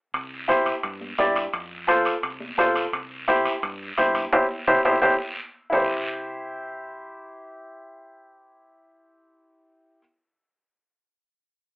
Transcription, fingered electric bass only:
0, 0, Header, 1, 2, 480
1, 0, Start_track
1, 0, Key_signature, 0, "major"
1, 0, Tempo, 349650
1, 187, Time_signature, 4, 2, 24, 8
1, 16133, End_track
2, 0, Start_track
2, 0, Title_t, "Fingered electric bass"
2, 0, Program_c, 0, 33
2, 185, Note_on_c, 0, 36, 86
2, 954, Note_off_c, 0, 36, 0
2, 1154, Note_on_c, 0, 43, 89
2, 1536, Note_off_c, 0, 43, 0
2, 1627, Note_on_c, 0, 43, 89
2, 2012, Note_off_c, 0, 43, 0
2, 2109, Note_on_c, 0, 41, 91
2, 2877, Note_off_c, 0, 41, 0
2, 3064, Note_on_c, 0, 36, 91
2, 3449, Note_off_c, 0, 36, 0
2, 3542, Note_on_c, 0, 36, 90
2, 3928, Note_off_c, 0, 36, 0
2, 4016, Note_on_c, 0, 36, 83
2, 4788, Note_off_c, 0, 36, 0
2, 4982, Note_on_c, 0, 43, 92
2, 5367, Note_off_c, 0, 43, 0
2, 5466, Note_on_c, 0, 43, 90
2, 5849, Note_off_c, 0, 43, 0
2, 5941, Note_on_c, 0, 36, 84
2, 6121, Note_off_c, 0, 36, 0
2, 6423, Note_on_c, 0, 36, 81
2, 6602, Note_off_c, 0, 36, 0
2, 6658, Note_on_c, 0, 36, 82
2, 6839, Note_off_c, 0, 36, 0
2, 6905, Note_on_c, 0, 36, 79
2, 7083, Note_off_c, 0, 36, 0
2, 7859, Note_on_c, 0, 36, 77
2, 13707, Note_off_c, 0, 36, 0
2, 16133, End_track
0, 0, End_of_file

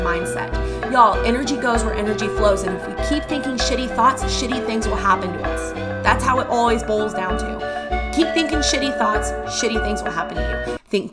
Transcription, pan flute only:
0, 0, Header, 1, 2, 480
1, 0, Start_track
1, 0, Tempo, 615385
1, 886, Time_signature, 6, 3, 24, 8
1, 8400, End_track
2, 0, Start_track
2, 0, Title_t, "Pan flute"
2, 0, Program_c, 0, 75
2, 0, Note_on_c, 0, 71, 90
2, 407, Note_off_c, 0, 71, 0
2, 413, Note_on_c, 0, 67, 64
2, 628, Note_off_c, 0, 67, 0
2, 632, Note_on_c, 0, 69, 70
2, 688, Note_off_c, 0, 69, 0
2, 879, Note_on_c, 0, 71, 78
2, 1332, Note_off_c, 0, 71, 0
2, 1361, Note_on_c, 0, 69, 73
2, 1602, Note_on_c, 0, 67, 82
2, 1614, Note_off_c, 0, 69, 0
2, 2145, Note_off_c, 0, 67, 0
2, 2322, Note_on_c, 0, 76, 84
2, 2548, Note_off_c, 0, 76, 0
2, 2560, Note_on_c, 0, 72, 75
2, 2787, Note_off_c, 0, 72, 0
2, 2797, Note_on_c, 0, 72, 78
2, 3286, Note_on_c, 0, 67, 70
2, 3298, Note_off_c, 0, 72, 0
2, 3526, Note_off_c, 0, 67, 0
2, 3530, Note_on_c, 0, 69, 77
2, 3775, Note_on_c, 0, 67, 68
2, 3787, Note_off_c, 0, 69, 0
2, 4192, Note_on_c, 0, 72, 55
2, 4204, Note_off_c, 0, 67, 0
2, 4249, Note_on_c, 0, 71, 76
2, 4260, Note_off_c, 0, 72, 0
2, 4482, Note_off_c, 0, 71, 0
2, 4486, Note_on_c, 0, 72, 75
2, 4996, Note_off_c, 0, 72, 0
2, 5926, Note_on_c, 0, 74, 73
2, 6168, Note_on_c, 0, 78, 78
2, 6180, Note_off_c, 0, 74, 0
2, 6403, Note_on_c, 0, 76, 80
2, 6415, Note_off_c, 0, 78, 0
2, 6638, Note_off_c, 0, 76, 0
2, 6643, Note_on_c, 0, 74, 78
2, 7331, Note_off_c, 0, 74, 0
2, 8074, Note_on_c, 0, 75, 79
2, 8300, Note_off_c, 0, 75, 0
2, 8324, Note_on_c, 0, 71, 65
2, 8377, Note_off_c, 0, 71, 0
2, 8400, End_track
0, 0, End_of_file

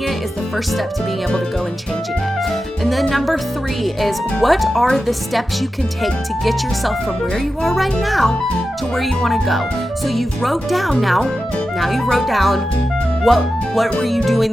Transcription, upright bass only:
0, 0, Header, 1, 3, 480
1, 0, Start_track
1, 0, Tempo, 301054
1, 592, Time_signature, 4, 2, 24, 8
1, 23045, End_track
2, 0, Start_track
2, 0, Title_t, "Upright bass"
2, 0, Program_c, 0, 32
2, 106, Note_on_c, 0, 40, 88
2, 569, Note_off_c, 0, 40, 0
2, 579, Note_on_c, 0, 41, 76
2, 1051, Note_off_c, 0, 41, 0
2, 1064, Note_on_c, 0, 43, 86
2, 1522, Note_off_c, 0, 43, 0
2, 1532, Note_on_c, 0, 45, 81
2, 1997, Note_off_c, 0, 45, 0
2, 2007, Note_on_c, 0, 46, 94
2, 2470, Note_off_c, 0, 46, 0
2, 2479, Note_on_c, 0, 45, 78
2, 2962, Note_off_c, 0, 45, 0
2, 2971, Note_on_c, 0, 45, 91
2, 3440, Note_off_c, 0, 45, 0
2, 3450, Note_on_c, 0, 43, 89
2, 3918, Note_off_c, 0, 43, 0
2, 3928, Note_on_c, 0, 41, 95
2, 4194, Note_off_c, 0, 41, 0
2, 4412, Note_on_c, 0, 40, 80
2, 4878, Note_off_c, 0, 40, 0
2, 4887, Note_on_c, 0, 33, 88
2, 5366, Note_off_c, 0, 33, 0
2, 5373, Note_on_c, 0, 35, 90
2, 5849, Note_off_c, 0, 35, 0
2, 5857, Note_on_c, 0, 32, 93
2, 6331, Note_off_c, 0, 32, 0
2, 6347, Note_on_c, 0, 33, 82
2, 6611, Note_off_c, 0, 33, 0
2, 6811, Note_on_c, 0, 31, 94
2, 7288, Note_off_c, 0, 31, 0
2, 7299, Note_on_c, 0, 38, 94
2, 7758, Note_off_c, 0, 38, 0
2, 7767, Note_on_c, 0, 37, 106
2, 8246, Note_off_c, 0, 37, 0
2, 8254, Note_on_c, 0, 45, 86
2, 8725, Note_off_c, 0, 45, 0
2, 8735, Note_on_c, 0, 43, 96
2, 9210, Note_off_c, 0, 43, 0
2, 9228, Note_on_c, 0, 40, 88
2, 9685, Note_off_c, 0, 40, 0
2, 9695, Note_on_c, 0, 38, 99
2, 10170, Note_off_c, 0, 38, 0
2, 10183, Note_on_c, 0, 36, 83
2, 10648, Note_off_c, 0, 36, 0
2, 10658, Note_on_c, 0, 34, 93
2, 11131, Note_off_c, 0, 34, 0
2, 11145, Note_on_c, 0, 33, 90
2, 11604, Note_off_c, 0, 33, 0
2, 11613, Note_on_c, 0, 31, 99
2, 12089, Note_off_c, 0, 31, 0
2, 12107, Note_on_c, 0, 29, 83
2, 12568, Note_off_c, 0, 29, 0
2, 12578, Note_on_c, 0, 33, 98
2, 13051, Note_off_c, 0, 33, 0
2, 13066, Note_on_c, 0, 36, 98
2, 13330, Note_off_c, 0, 36, 0
2, 13549, Note_on_c, 0, 38, 95
2, 14016, Note_off_c, 0, 38, 0
2, 14025, Note_on_c, 0, 40, 92
2, 14494, Note_off_c, 0, 40, 0
2, 14503, Note_on_c, 0, 41, 84
2, 14973, Note_off_c, 0, 41, 0
2, 14986, Note_on_c, 0, 43, 93
2, 15454, Note_off_c, 0, 43, 0
2, 15467, Note_on_c, 0, 44, 91
2, 15923, Note_off_c, 0, 44, 0
2, 15932, Note_on_c, 0, 47, 77
2, 16399, Note_off_c, 0, 47, 0
2, 16409, Note_on_c, 0, 45, 93
2, 16879, Note_off_c, 0, 45, 0
2, 16889, Note_on_c, 0, 44, 91
2, 17365, Note_off_c, 0, 44, 0
2, 17373, Note_on_c, 0, 47, 99
2, 17847, Note_off_c, 0, 47, 0
2, 17853, Note_on_c, 0, 45, 92
2, 18315, Note_off_c, 0, 45, 0
2, 18325, Note_on_c, 0, 43, 96
2, 18802, Note_off_c, 0, 43, 0
2, 18814, Note_on_c, 0, 36, 89
2, 19282, Note_off_c, 0, 36, 0
2, 19291, Note_on_c, 0, 38, 102
2, 19759, Note_off_c, 0, 38, 0
2, 19769, Note_on_c, 0, 40, 85
2, 20244, Note_off_c, 0, 40, 0
2, 20255, Note_on_c, 0, 36, 97
2, 20720, Note_off_c, 0, 36, 0
2, 20729, Note_on_c, 0, 38, 96
2, 21198, Note_off_c, 0, 38, 0
2, 21207, Note_on_c, 0, 40, 99
2, 21678, Note_off_c, 0, 40, 0
2, 21688, Note_on_c, 0, 45, 86
2, 22154, Note_off_c, 0, 45, 0
2, 22164, Note_on_c, 0, 43, 101
2, 22632, Note_off_c, 0, 43, 0
2, 22642, Note_on_c, 0, 48, 100
2, 23045, Note_off_c, 0, 48, 0
2, 23045, End_track
3, 0, Start_track
3, 0, Title_t, "Muted upright bass strokes"
3, 4204, Note_on_c, 9, 29, 39
3, 4363, Note_off_c, 9, 29, 0
3, 6621, Note_on_c, 9, 29, 41
3, 6780, Note_off_c, 9, 29, 0
3, 13351, Note_on_c, 9, 29, 47
3, 13510, Note_off_c, 9, 29, 0
3, 23045, End_track
0, 0, End_of_file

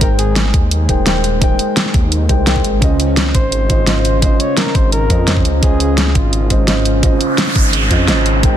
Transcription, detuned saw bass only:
0, 0, Header, 1, 2, 480
1, 0, Start_track
1, 0, Tempo, 350877
1, 16, Time_signature, 4, 2, 24, 8
1, 11720, End_track
2, 0, Start_track
2, 0, Title_t, "Detuned saw bass"
2, 0, Program_c, 0, 39
2, 16, Note_on_c, 0, 32, 101
2, 718, Note_off_c, 0, 32, 0
2, 736, Note_on_c, 0, 39, 105
2, 1198, Note_off_c, 0, 39, 0
2, 1216, Note_on_c, 0, 27, 98
2, 2158, Note_off_c, 0, 27, 0
2, 2657, Note_on_c, 0, 39, 109
2, 3118, Note_off_c, 0, 39, 0
2, 3136, Note_on_c, 0, 36, 110
2, 3598, Note_off_c, 0, 36, 0
2, 3618, Note_on_c, 0, 32, 93
2, 3834, Note_off_c, 0, 32, 0
2, 3857, Note_on_c, 0, 37, 106
2, 4558, Note_off_c, 0, 37, 0
2, 4577, Note_on_c, 0, 32, 104
2, 5038, Note_off_c, 0, 32, 0
2, 5057, Note_on_c, 0, 32, 101
2, 5998, Note_off_c, 0, 32, 0
2, 6497, Note_on_c, 0, 32, 103
2, 6958, Note_off_c, 0, 32, 0
2, 6977, Note_on_c, 0, 41, 109
2, 7438, Note_off_c, 0, 41, 0
2, 7456, Note_on_c, 0, 37, 93
2, 7673, Note_off_c, 0, 37, 0
2, 7697, Note_on_c, 0, 37, 102
2, 8398, Note_off_c, 0, 37, 0
2, 8418, Note_on_c, 0, 32, 105
2, 8878, Note_off_c, 0, 32, 0
2, 8898, Note_on_c, 0, 32, 100
2, 9838, Note_off_c, 0, 32, 0
2, 10337, Note_on_c, 0, 32, 104
2, 10798, Note_off_c, 0, 32, 0
2, 10817, Note_on_c, 0, 41, 105
2, 11057, Note_on_c, 0, 32, 85
2, 11078, Note_off_c, 0, 41, 0
2, 11518, Note_off_c, 0, 32, 0
2, 11537, Note_on_c, 0, 32, 105
2, 11720, Note_off_c, 0, 32, 0
2, 11720, End_track
0, 0, End_of_file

